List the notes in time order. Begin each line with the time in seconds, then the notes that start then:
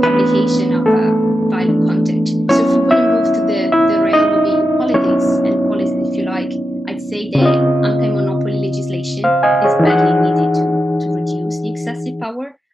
Already playing: B3 C#4 B4 C#5
0.03 E3 A3 B3 D4 B4
0.86 A3 A4
1.68 E3 A3 D4
2.49 F#3 B3 C#4 E4 C#5
2.91 E4 E5
3.72 E4 E5
4.13 D#4 D#5
4.94 F#3 B3 C#4 E4 C#5
7.35 C#3 C4
7.42 F4 D#5
9.24 C5 F5
9.43 D#5 G#5
9.64 G#4 C#5
9.80 E3
9.84 D#4 G#4
9.90 F#5